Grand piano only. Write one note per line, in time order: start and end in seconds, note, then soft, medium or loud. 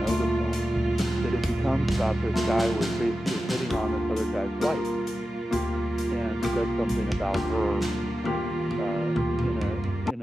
0.00 2.75 D5 medium
0.07 1.39 A3 soft
0.07 1.39 A#3 medium
0.07 1.40 F4 medium
2.34 2.75 A3 soft
2.34 2.76 A#3 soft
2.34 2.76 F4 medium
3.70 5.03 D3 medium
3.70 4.56 A#3 medium
3.70 4.57 F4 medium
3.70 4.57 G4 medium
4.60 5.47 A#3 medium
4.60 5.48 F4 medium
4.60 5.48 A#4 medium
5.51 6.38 A#3 medium
5.51 6.38 F4 medium
5.51 6.39 G4 medium
6.42 7.29 A#3 medium
6.42 7.29 F4 medium
6.42 7.30 G4 medium
7.33 8.66 D3 medium
7.33 8.20 A#3 medium
7.33 8.20 F4 medium
7.33 8.21 G4 medium
8.24 9.11 A#3 medium
8.24 9.11 F4 medium
8.24 9.12 G4 medium
9.15 10.02 A#3 medium
9.15 10.02 F4 medium
9.15 10.03 G4 medium
10.06 10.11 A#3 medium
10.06 10.11 F4 medium